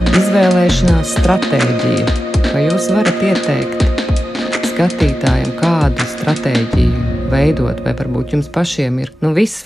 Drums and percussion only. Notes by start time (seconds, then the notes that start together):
0.06 snare
0.14 clap, closed hi-hat
0.43 snare
0.51 closed hi-hat
0.69 snare, closed hi-hat
0.88 kick, closed hi-hat
1.16 kick, snare
1.24 closed hi-hat
1.42 snare
1.61 clap, closed hi-hat
1.79 snare
1.97 closed hi-hat
2.07 kick, snare
2.16 closed hi-hat
2.34 kick, closed hi-hat
2.44 snare
2.46 snare
2.48 snare
2.50 snare
2.70 closed hi-hat
2.89 closed hi-hat
3.07 clap, snare, closed hi-hat
3.35 snare
3.43 closed hi-hat
3.62 closed hi-hat
3.80 kick, snare, closed hi-hat
3.98 snare
4.08 kick
4.17 closed hi-hat
4.35 snare
4.38 snare
4.41 snare
4.45 snare
4.47 snare
4.51 clap, snare, closed hi-hat
4.63 snare
4.90 closed hi-hat
5.00 kick, snare
5.08 closed hi-hat
5.27 kick, snare, closed hi-hat
5.45 closed hi-hat
5.63 snare, closed hi-hat
5.81 kick, closed hi-hat
6.00 clap, closed hi-hat
6.18 closed hi-hat
6.28 snare
6.36 closed hi-hat
6.55 snare, closed hi-hat
6.73 kick, floor tom